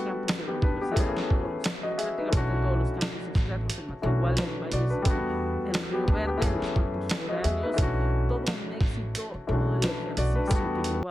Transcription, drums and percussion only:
0.28 snare, closed hi-hat
0.62 kick
0.96 kick, closed hi-hat
1.17 snare
1.30 kick
1.64 snare, closed hi-hat
1.99 closed hi-hat
2.33 kick, closed hi-hat
3.01 snare, closed hi-hat
3.35 kick, snare
3.70 closed hi-hat
4.37 snare, closed hi-hat
4.72 closed hi-hat
5.05 kick, closed hi-hat
5.74 snare, closed hi-hat
6.08 kick
6.42 kick, closed hi-hat
6.62 snare
6.76 kick
7.10 snare, closed hi-hat
7.44 closed hi-hat
7.78 kick, closed hi-hat
8.47 snare, closed hi-hat
8.81 kick, snare
9.15 closed hi-hat
9.82 snare, closed hi-hat
10.17 closed hi-hat
10.51 kick, closed hi-hat
10.84 closed hi-hat

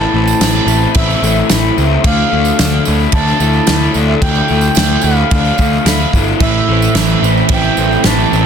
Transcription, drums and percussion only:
0.28 tambourine
0.41 snare, tambourine, crash
0.68 tambourine
0.82 tambourine
0.94 kick, tambourine, crash
1.10 tambourine
1.24 tambourine
1.37 tambourine
1.49 snare, tambourine, crash
1.78 tambourine
2.04 kick, tambourine, crash
2.45 tambourine
2.59 snare, tambourine, crash
2.85 tambourine
3.00 tambourine
3.12 kick, tambourine, crash
3.28 tambourine
3.40 tambourine
3.54 tambourine
3.67 snare, tambourine, crash
3.81 tambourine
3.94 tambourine
4.22 kick, tambourine, crash
4.35 tambourine
4.48 tambourine
4.61 tambourine
4.75 snare, tambourine, crash
4.89 tambourine
5.01 tambourine
5.17 tambourine
5.31 kick, tambourine, crash
5.45 tambourine
5.58 kick, tambourine
5.73 tambourine
5.86 snare, tambourine, crash
6.13 kick, tambourine
6.28 tambourine
6.40 kick, tambourine, crash
6.82 tambourine
6.95 snare, tambourine, crash
7.10 tambourine
7.24 tambourine
7.37 tambourine
7.49 kick, tambourine, crash
7.64 tambourine
7.77 tambourine
7.92 tambourine
8.04 snare, tambourine, crash
8.20 tambourine
8.33 tambourine

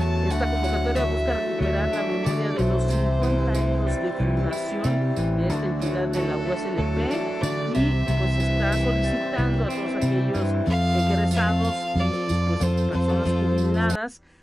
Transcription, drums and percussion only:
0.30 tambourine
0.64 tambourine
0.96 tambourine
1.93 tambourine
2.26 tambourine
2.59 tambourine
2.90 tambourine
3.23 tambourine
3.54 tambourine
4.53 tambourine
4.84 tambourine
5.16 tambourine
5.50 tambourine
5.82 tambourine
6.13 tambourine
7.11 tambourine
7.43 tambourine
7.75 tambourine
8.08 tambourine
8.40 tambourine
8.72 tambourine
9.05 tambourine
9.38 tambourine
9.70 tambourine
10.02 tambourine
10.35 tambourine
10.67 tambourine
10.99 tambourine
11.15 tambourine
11.31 tambourine
11.65 tambourine
11.80 tambourine
11.98 tambourine
12.14 tambourine
12.29 tambourine
12.61 tambourine
12.77 tambourine
12.93 tambourine
13.09 tambourine
13.26 tambourine
13.58 tambourine
13.74 tambourine
13.90 tambourine

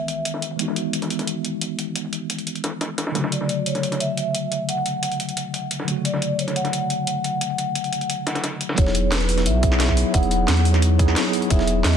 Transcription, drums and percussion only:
0.08 closed hi-hat
0.25 closed hi-hat
0.34 snare
0.42 closed hi-hat
0.51 closed hi-hat
0.59 closed hi-hat
0.68 snare
0.76 closed hi-hat
0.93 closed hi-hat
1.02 snare, closed hi-hat
1.10 closed hi-hat
1.19 snare, closed hi-hat
1.27 closed hi-hat
1.45 closed hi-hat
1.61 closed hi-hat
1.79 closed hi-hat
1.96 closed hi-hat
2.04 closed hi-hat
2.13 closed hi-hat
2.30 closed hi-hat
2.38 closed hi-hat
2.47 closed hi-hat
2.55 closed hi-hat
2.64 snare, closed hi-hat
2.81 snare, closed hi-hat
2.98 snare, closed hi-hat
3.07 snare, closed hi-hat
3.15 snare, closed hi-hat
3.24 snare, closed hi-hat
3.32 closed hi-hat
3.41 snare
3.49 closed hi-hat
3.66 closed hi-hat
3.75 snare, closed hi-hat
3.83 closed hi-hat
3.92 snare, closed hi-hat
4.00 closed hi-hat
4.17 closed hi-hat
4.34 closed hi-hat
4.51 closed hi-hat
4.69 closed hi-hat
4.77 closed hi-hat
4.86 closed hi-hat
5.03 closed hi-hat
5.12 closed hi-hat
5.20 closed hi-hat
5.29 closed hi-hat
5.37 closed hi-hat
5.54 closed hi-hat
5.71 closed hi-hat
5.80 snare
5.88 closed hi-hat
5.96 closed hi-hat
6.05 closed hi-hat
6.14 snare
6.22 closed hi-hat
6.39 closed hi-hat
6.48 snare, closed hi-hat
6.56 closed hi-hat
6.65 snare, closed hi-hat
6.73 closed hi-hat
6.90 closed hi-hat
7.07 closed hi-hat
7.24 closed hi-hat
7.41 closed hi-hat
7.50 closed hi-hat
7.58 closed hi-hat
7.75 closed hi-hat
7.84 closed hi-hat
7.93 closed hi-hat
8.01 closed hi-hat
8.10 closed hi-hat
8.27 snare, closed hi-hat
8.35 snare, closed hi-hat
8.44 snare, closed hi-hat
8.61 closed hi-hat
8.69 snare, closed hi-hat
8.78 kick, closed hi-hat
8.87 snare
8.95 closed hi-hat
9.12 snare, closed hi-hat
9.21 snare, closed hi-hat
9.29 closed hi-hat, open hi-hat
9.38 snare, closed hi-hat
9.46 closed hi-hat
9.63 kick, closed hi-hat
9.72 snare
9.80 snare, closed hi-hat
9.89 kick, snare
9.97 closed hi-hat, open hi-hat
10.14 kick, closed hi-hat
10.23 closed hi-hat
10.31 closed hi-hat
10.48 snare, closed hi-hat
10.57 closed hi-hat
10.65 closed hi-hat, open hi-hat
10.74 snare, closed hi-hat
10.82 closed hi-hat
10.99 kick, closed hi-hat
11.08 snare
11.16 snare, closed hi-hat
11.25 snare
11.33 closed hi-hat, open hi-hat
11.42 closed hi-hat
11.50 kick, closed hi-hat
11.59 snare
11.67 closed hi-hat
11.84 snare, closed hi-hat
11.93 snare, closed hi-hat

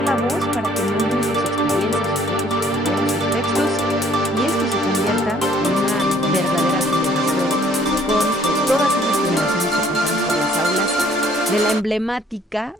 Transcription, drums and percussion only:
0.07 closed hi-hat
0.18 closed hi-hat
0.30 open hi-hat
0.41 closed hi-hat
0.53 closed hi-hat
0.65 closed hi-hat
0.76 open hi-hat
0.88 closed hi-hat
1.00 closed hi-hat
1.11 closed hi-hat
1.23 open hi-hat
1.34 closed hi-hat
1.46 closed hi-hat
1.58 closed hi-hat
1.69 open hi-hat
1.81 closed hi-hat
1.93 closed hi-hat
2.04 closed hi-hat
2.16 open hi-hat
2.28 closed hi-hat
2.39 closed hi-hat
2.51 closed hi-hat
2.62 open hi-hat
2.74 closed hi-hat
2.86 closed hi-hat
2.97 closed hi-hat
3.09 open hi-hat
3.21 closed hi-hat
3.32 closed hi-hat
3.44 closed hi-hat
3.55 open hi-hat
3.67 closed hi-hat
3.79 closed hi-hat
3.90 closed hi-hat
4.02 open hi-hat
4.14 closed hi-hat
4.25 closed hi-hat
4.37 closed hi-hat
4.48 open hi-hat
4.60 closed hi-hat
4.72 closed hi-hat
4.83 closed hi-hat
4.95 open hi-hat
5.07 closed hi-hat
5.18 closed hi-hat
5.30 closed hi-hat
5.41 open hi-hat
5.53 closed hi-hat
5.65 closed hi-hat, shaker
5.76 closed hi-hat, shaker
5.88 open hi-hat, shaker
6.00 closed hi-hat, shaker
6.11 closed hi-hat, shaker
6.23 closed hi-hat
6.35 open hi-hat, shaker
6.46 closed hi-hat, shaker
6.58 closed hi-hat, shaker
6.69 closed hi-hat, shaker
6.81 open hi-hat, shaker
6.93 closed hi-hat, shaker
7.04 closed hi-hat, shaker
7.16 closed hi-hat
7.28 open hi-hat, shaker
7.39 closed hi-hat, shaker
7.51 closed hi-hat, shaker
7.62 closed hi-hat, shaker
7.74 open hi-hat, shaker
7.86 closed hi-hat, shaker
7.97 closed hi-hat, shaker
8.09 closed hi-hat
8.21 open hi-hat, shaker
8.32 closed hi-hat, shaker
8.44 closed hi-hat, shaker
8.55 closed hi-hat, shaker
8.67 open hi-hat, shaker
8.79 closed hi-hat, shaker
8.90 closed hi-hat, shaker
9.02 closed hi-hat
9.13 open hi-hat, shaker
9.25 closed hi-hat, shaker
9.37 closed hi-hat, shaker
9.48 closed hi-hat, shaker
9.60 open hi-hat, shaker
9.72 closed hi-hat, shaker
9.83 closed hi-hat, shaker
9.95 closed hi-hat
10.07 open hi-hat, shaker
10.18 closed hi-hat, shaker
10.30 closed hi-hat, shaker
10.41 closed hi-hat, shaker
10.53 open hi-hat, shaker
10.65 closed hi-hat, shaker
10.76 closed hi-hat, shaker
10.88 closed hi-hat
11.00 open hi-hat, shaker
11.11 closed hi-hat, shaker
11.23 closed hi-hat, shaker
11.34 closed hi-hat, shaker
11.46 open hi-hat, shaker
11.58 closed hi-hat, shaker
11.69 closed hi-hat, shaker

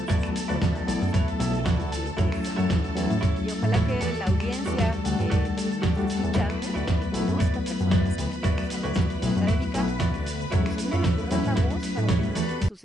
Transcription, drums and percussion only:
0.10 kick, closed hi-hat, cabasa
0.23 finger snap, closed hi-hat, cabasa
0.36 open hi-hat, cabasa
0.49 closed hi-hat, cabasa
0.62 kick, snare, closed hi-hat, cabasa
0.76 closed hi-hat, cabasa
0.88 open hi-hat, cabasa
1.02 closed hi-hat, cabasa
1.14 kick, closed hi-hat, cabasa
1.28 closed hi-hat, cabasa
1.40 open hi-hat, cabasa
1.54 closed hi-hat, cabasa
1.66 kick, snare, closed hi-hat, cabasa
1.80 closed hi-hat, cabasa
1.92 open hi-hat, cabasa
2.06 closed hi-hat, cabasa
2.18 kick, closed hi-hat, cabasa
2.32 finger snap, closed hi-hat, cabasa
2.45 open hi-hat, cabasa
2.58 closed hi-hat, cabasa
2.70 kick, snare, closed hi-hat, cabasa
2.84 closed hi-hat, cabasa
2.97 open hi-hat, cabasa
3.10 closed hi-hat, cabasa
3.23 kick, closed hi-hat, cabasa
3.36 closed hi-hat, cabasa
3.48 open hi-hat, cabasa
3.62 closed hi-hat, cabasa
3.74 kick, snare, closed hi-hat, cabasa
3.88 closed hi-hat, cabasa
4.01 open hi-hat, cabasa
4.14 closed hi-hat, cabasa
4.27 kick, closed hi-hat, cabasa
4.40 finger snap, closed hi-hat, cabasa
4.52 open hi-hat, cabasa
4.66 closed hi-hat, cabasa
4.78 kick, snare, closed hi-hat, cabasa
4.93 closed hi-hat, cabasa
5.05 open hi-hat, cabasa
5.19 closed hi-hat, cabasa
5.32 kick, closed hi-hat, cabasa
5.45 closed hi-hat, cabasa
5.58 open hi-hat, cabasa
5.71 closed hi-hat, cabasa
5.83 kick, snare, closed hi-hat, cabasa
5.97 closed hi-hat, cabasa
6.10 open hi-hat, cabasa
6.23 closed hi-hat, cabasa
6.36 kick, closed hi-hat, cabasa
6.50 finger snap, closed hi-hat, cabasa
6.62 open hi-hat, cabasa
6.76 closed hi-hat, cabasa
6.88 kick, snare, closed hi-hat, cabasa
7.02 closed hi-hat, cabasa
7.14 open hi-hat, cabasa
7.28 closed hi-hat, cabasa
7.40 kick, closed hi-hat, cabasa
7.54 closed hi-hat, cabasa
7.66 open hi-hat, cabasa
7.80 closed hi-hat, cabasa
7.91 kick, snare, closed hi-hat, cabasa
8.06 closed hi-hat, cabasa
8.18 open hi-hat, cabasa
8.32 closed hi-hat, cabasa
8.44 kick, closed hi-hat, cabasa
8.58 finger snap, closed hi-hat, cabasa
8.70 open hi-hat, cabasa
8.84 closed hi-hat, cabasa
8.96 kick, snare, closed hi-hat, cabasa
9.10 closed hi-hat, cabasa
9.22 open hi-hat, cabasa
9.36 closed hi-hat, cabasa
9.48 kick, closed hi-hat, cabasa
9.62 closed hi-hat, cabasa
9.74 open hi-hat, cabasa
9.88 closed hi-hat, cabasa
10.00 kick, snare, closed hi-hat, cabasa
10.14 closed hi-hat, cabasa
10.26 open hi-hat, cabasa
10.40 closed hi-hat, cabasa
10.52 kick, closed hi-hat, cabasa
10.66 finger snap, closed hi-hat, cabasa
10.78 open hi-hat, cabasa
10.92 closed hi-hat, cabasa
11.04 kick, snare, closed hi-hat, cabasa
11.18 closed hi-hat, cabasa
11.31 open hi-hat, cabasa
11.44 closed hi-hat, cabasa
11.57 kick, closed hi-hat, cabasa
11.71 closed hi-hat, cabasa
11.83 open hi-hat, cabasa
11.97 closed hi-hat, cabasa
12.09 kick, snare, closed hi-hat, cabasa
12.23 closed hi-hat, cabasa
12.35 open hi-hat, cabasa
12.49 closed hi-hat, cabasa
12.62 kick, closed hi-hat, cabasa

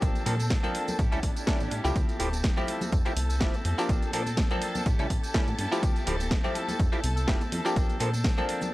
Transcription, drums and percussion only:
0.02 kick, closed hi-hat, tambourine, high conga, maracas
0.15 closed hi-hat, tambourine
0.26 open hi-hat, low conga, maracas
0.40 closed hi-hat, tambourine, high conga, maracas
0.50 kick, snare, closed hi-hat, maracas
0.64 closed hi-hat, tambourine, low conga
0.75 open hi-hat, maracas
0.88 closed hi-hat, tambourine, high conga, low conga, maracas
0.99 kick, closed hi-hat, tambourine, maracas
1.12 closed hi-hat, tambourine
1.23 kick, open hi-hat, high conga, maracas
1.36 closed hi-hat, tambourine, maracas
1.47 kick, snare, closed hi-hat, tambourine, maracas
1.60 closed hi-hat, tambourine, high conga
1.71 open hi-hat, maracas
1.85 closed hi-hat, tambourine, maracas
1.96 kick, closed hi-hat, tambourine, high conga, maracas
2.09 closed hi-hat, tambourine
2.20 open hi-hat, maracas
2.33 closed hi-hat, tambourine, high conga, maracas
2.44 kick, snare, closed hi-hat, tambourine, maracas
2.57 closed hi-hat, tambourine, low conga
2.68 open hi-hat, maracas
2.81 closed hi-hat, tambourine, high conga, low conga, maracas
2.92 kick, closed hi-hat, tambourine, maracas
3.06 closed hi-hat, tambourine
3.17 open hi-hat, high conga, maracas
3.30 closed hi-hat, tambourine, maracas
3.41 kick, snare, closed hi-hat, maracas
3.53 closed hi-hat, tambourine, high conga
3.65 open hi-hat, maracas
3.78 tambourine, maracas
3.89 kick, closed hi-hat, tambourine, high conga, maracas
4.02 closed hi-hat, tambourine
4.13 open hi-hat, maracas
4.26 closed hi-hat, tambourine, high conga, maracas
4.37 kick, snare, closed hi-hat, tambourine, maracas
4.51 closed hi-hat, tambourine, low conga
4.61 open hi-hat, maracas
4.75 closed hi-hat, tambourine, high conga, low conga, maracas
4.86 kick, closed hi-hat, tambourine, maracas
4.99 closed hi-hat, tambourine
5.10 kick, open hi-hat, high conga, maracas
5.23 closed hi-hat, tambourine, maracas
5.34 kick, snare, closed hi-hat, tambourine, maracas
5.48 closed hi-hat, tambourine, high conga
5.58 open hi-hat, maracas
5.72 tambourine, maracas
5.83 kick, closed hi-hat, tambourine, high conga, maracas
5.96 closed hi-hat, tambourine
6.07 open hi-hat, maracas
6.20 closed hi-hat, tambourine, high conga, maracas
6.31 kick, snare, closed hi-hat, tambourine, maracas
6.44 closed hi-hat, tambourine, low conga
6.55 open hi-hat, maracas
6.68 closed hi-hat, tambourine, high conga, low conga, maracas
6.79 kick, closed hi-hat, tambourine, maracas
6.93 closed hi-hat, tambourine
7.04 open hi-hat, high conga, maracas
7.17 closed hi-hat, tambourine, maracas
7.28 kick, snare, closed hi-hat, tambourine, maracas
7.41 closed hi-hat, tambourine, high conga
7.52 open hi-hat, maracas
7.65 tambourine, maracas
7.76 kick, closed hi-hat, tambourine, high conga, maracas
7.90 closed hi-hat, tambourine
8.00 open hi-hat, maracas
8.14 closed hi-hat, tambourine, high conga, maracas
8.24 kick, snare, closed hi-hat, tambourine, maracas
8.38 closed hi-hat, tambourine, low conga
8.49 open hi-hat, maracas
8.61 closed hi-hat, tambourine, high conga, low conga, maracas

